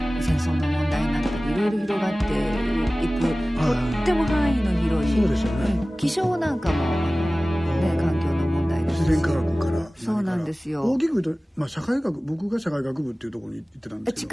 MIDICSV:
0, 0, Header, 1, 6, 480
1, 0, Start_track
1, 0, Tempo, 647249
1, 1637, Time_signature, 12, 3, 24, 8
1, 2131, Tempo, 701754
1, 3091, Tempo, 750000
1, 3571, Tempo, 792602
1, 4051, Tempo, 846262
1, 4531, Tempo, 875912
1, 7009, End_track
2, 0, Start_track
2, 0, Title_t, "Tonewheel organ"
2, 0, Program_c, 0, 16
2, 0, Note_on_c, 0, 52, 70
2, 0, Note_on_c, 0, 62, 76
2, 0, Note_on_c, 0, 80, 75
2, 1603, Note_off_c, 0, 80, 0
2, 1605, Note_off_c, 0, 62, 0
2, 1606, Note_off_c, 0, 52, 0
2, 1631, Note_on_c, 0, 68, 72
2, 1634, Note_on_c, 0, 64, 76
2, 1635, Note_on_c, 0, 62, 75
2, 3074, Note_off_c, 0, 68, 0
2, 3075, Note_off_c, 0, 64, 0
2, 3076, Note_off_c, 0, 62, 0
2, 3085, Note_on_c, 0, 71, 63
2, 3089, Note_on_c, 0, 57, 65
2, 3091, Note_on_c, 0, 63, 60
2, 4515, Note_off_c, 0, 71, 0
2, 4517, Note_off_c, 0, 57, 0
2, 4518, Note_off_c, 0, 63, 0
2, 4520, Note_on_c, 0, 62, 74
2, 4522, Note_on_c, 0, 54, 73
2, 4526, Note_on_c, 0, 68, 72
2, 6236, Note_off_c, 0, 62, 0
2, 6238, Note_off_c, 0, 54, 0
2, 6242, Note_off_c, 0, 68, 0
2, 7009, End_track
3, 0, Start_track
3, 0, Title_t, "Clean electric guitar"
3, 0, Program_c, 1, 27
3, 918, Note_on_c, 1, 68, 62
3, 924, Note_on_c, 1, 62, 61
3, 930, Note_on_c, 1, 59, 59
3, 935, Note_on_c, 1, 52, 52
3, 1060, Note_off_c, 1, 68, 0
3, 1063, Note_off_c, 1, 62, 0
3, 1066, Note_off_c, 1, 59, 0
3, 1069, Note_off_c, 1, 52, 0
3, 2357, Note_on_c, 1, 68, 61
3, 2365, Note_on_c, 1, 62, 61
3, 2370, Note_on_c, 1, 59, 53
3, 2371, Note_on_c, 1, 52, 57
3, 2502, Note_off_c, 1, 68, 0
3, 2506, Note_off_c, 1, 62, 0
3, 2509, Note_off_c, 1, 52, 0
3, 2509, Note_off_c, 1, 59, 0
3, 3088, Note_on_c, 1, 47, 68
3, 3095, Note_on_c, 1, 54, 79
3, 3095, Note_on_c, 1, 57, 77
3, 3102, Note_on_c, 1, 63, 84
3, 3231, Note_off_c, 1, 47, 0
3, 3234, Note_off_c, 1, 54, 0
3, 3234, Note_off_c, 1, 57, 0
3, 3238, Note_off_c, 1, 63, 0
3, 3800, Note_on_c, 1, 63, 73
3, 3807, Note_on_c, 1, 57, 69
3, 3812, Note_on_c, 1, 54, 72
3, 3817, Note_on_c, 1, 47, 58
3, 3949, Note_off_c, 1, 63, 0
3, 3952, Note_off_c, 1, 57, 0
3, 3955, Note_off_c, 1, 54, 0
3, 3957, Note_off_c, 1, 47, 0
3, 4515, Note_on_c, 1, 52, 74
3, 4536, Note_on_c, 1, 56, 81
3, 4553, Note_on_c, 1, 62, 91
3, 4568, Note_on_c, 1, 66, 94
3, 6433, Note_off_c, 1, 52, 0
3, 6454, Note_off_c, 1, 56, 0
3, 6471, Note_off_c, 1, 62, 0
3, 6486, Note_off_c, 1, 66, 0
3, 7009, End_track
4, 0, Start_track
4, 0, Title_t, "Lead electric guitar"
4, 0, Program_c, 2, 29
4, 0, Note_on_c, 2, 59, 95
4, 422, Note_off_c, 2, 59, 0
4, 467, Note_on_c, 2, 62, 99
4, 691, Note_on_c, 2, 58, 94
4, 699, Note_off_c, 2, 62, 0
4, 1167, Note_off_c, 2, 58, 0
4, 1170, Note_on_c, 2, 56, 88
4, 1232, Note_off_c, 2, 56, 0
4, 1411, Note_on_c, 2, 56, 97
4, 1629, Note_off_c, 2, 56, 0
4, 1651, Note_on_c, 2, 56, 90
4, 1896, Note_off_c, 2, 56, 0
4, 1904, Note_on_c, 2, 58, 95
4, 2147, Note_off_c, 2, 58, 0
4, 2149, Note_on_c, 2, 59, 89
4, 2358, Note_off_c, 2, 59, 0
4, 2383, Note_on_c, 2, 58, 75
4, 2614, Note_off_c, 2, 58, 0
4, 2616, Note_on_c, 2, 59, 93
4, 2835, Note_off_c, 2, 59, 0
4, 2857, Note_on_c, 2, 56, 74
4, 3081, Note_off_c, 2, 56, 0
4, 3102, Note_on_c, 2, 57, 73
4, 4032, Note_off_c, 2, 57, 0
4, 4542, Note_on_c, 2, 52, 83
4, 6254, Note_off_c, 2, 52, 0
4, 7009, End_track
5, 0, Start_track
5, 0, Title_t, "Sub bass"
5, 0, Program_c, 3, 38
5, 0, Note_on_c, 3, 28, 86
5, 190, Note_off_c, 3, 28, 0
5, 208, Note_on_c, 3, 40, 96
5, 687, Note_on_c, 3, 28, 108
5, 698, Note_off_c, 3, 40, 0
5, 901, Note_off_c, 3, 28, 0
5, 915, Note_on_c, 3, 28, 90
5, 1135, Note_off_c, 3, 28, 0
5, 1635, Note_on_c, 3, 28, 98
5, 2336, Note_off_c, 3, 28, 0
5, 2364, Note_on_c, 3, 28, 88
5, 2816, Note_off_c, 3, 28, 0
5, 2846, Note_on_c, 3, 28, 90
5, 3072, Note_off_c, 3, 28, 0
5, 3091, Note_on_c, 3, 35, 105
5, 3545, Note_off_c, 3, 35, 0
5, 3575, Note_on_c, 3, 35, 106
5, 3791, Note_off_c, 3, 35, 0
5, 3811, Note_on_c, 3, 35, 82
5, 4034, Note_off_c, 3, 35, 0
5, 4531, Note_on_c, 3, 40, 82
5, 6242, Note_off_c, 3, 40, 0
5, 7009, End_track
6, 0, Start_track
6, 0, Title_t, "Drums"
6, 207, Note_on_c, 9, 36, 84
6, 207, Note_on_c, 9, 51, 77
6, 281, Note_off_c, 9, 36, 0
6, 282, Note_off_c, 9, 51, 0
6, 442, Note_on_c, 9, 51, 59
6, 516, Note_off_c, 9, 51, 0
6, 677, Note_on_c, 9, 51, 69
6, 752, Note_off_c, 9, 51, 0
6, 912, Note_on_c, 9, 51, 82
6, 932, Note_on_c, 9, 38, 107
6, 987, Note_off_c, 9, 51, 0
6, 1006, Note_off_c, 9, 38, 0
6, 1153, Note_on_c, 9, 51, 64
6, 1227, Note_off_c, 9, 51, 0
6, 1394, Note_on_c, 9, 51, 64
6, 1468, Note_off_c, 9, 51, 0
6, 1632, Note_on_c, 9, 51, 86
6, 1634, Note_on_c, 9, 36, 107
6, 1706, Note_off_c, 9, 51, 0
6, 1708, Note_off_c, 9, 36, 0
6, 1877, Note_on_c, 9, 51, 65
6, 1951, Note_off_c, 9, 51, 0
6, 2126, Note_on_c, 9, 51, 57
6, 2128, Note_on_c, 9, 36, 75
6, 2194, Note_off_c, 9, 51, 0
6, 2196, Note_off_c, 9, 36, 0
6, 2363, Note_on_c, 9, 51, 89
6, 2381, Note_on_c, 9, 38, 113
6, 2431, Note_off_c, 9, 51, 0
6, 2449, Note_off_c, 9, 38, 0
6, 2602, Note_on_c, 9, 51, 59
6, 2670, Note_off_c, 9, 51, 0
6, 2844, Note_on_c, 9, 51, 61
6, 2913, Note_off_c, 9, 51, 0
6, 3090, Note_on_c, 9, 36, 75
6, 3090, Note_on_c, 9, 51, 77
6, 3154, Note_off_c, 9, 36, 0
6, 3154, Note_off_c, 9, 51, 0
6, 3326, Note_on_c, 9, 51, 59
6, 3390, Note_off_c, 9, 51, 0
6, 3570, Note_on_c, 9, 51, 65
6, 3631, Note_off_c, 9, 51, 0
6, 3822, Note_on_c, 9, 38, 63
6, 3883, Note_off_c, 9, 38, 0
6, 3944, Note_on_c, 9, 38, 58
6, 4004, Note_off_c, 9, 38, 0
6, 4051, Note_on_c, 9, 48, 73
6, 4108, Note_off_c, 9, 48, 0
6, 4167, Note_on_c, 9, 47, 77
6, 4224, Note_off_c, 9, 47, 0
6, 4286, Note_on_c, 9, 45, 93
6, 4343, Note_off_c, 9, 45, 0
6, 4407, Note_on_c, 9, 43, 82
6, 4463, Note_off_c, 9, 43, 0
6, 4528, Note_on_c, 9, 49, 91
6, 4530, Note_on_c, 9, 36, 111
6, 4583, Note_off_c, 9, 49, 0
6, 4584, Note_off_c, 9, 36, 0
6, 5745, Note_on_c, 9, 38, 58
6, 5799, Note_off_c, 9, 38, 0
6, 5851, Note_on_c, 9, 36, 69
6, 5905, Note_off_c, 9, 36, 0
6, 7009, End_track
0, 0, End_of_file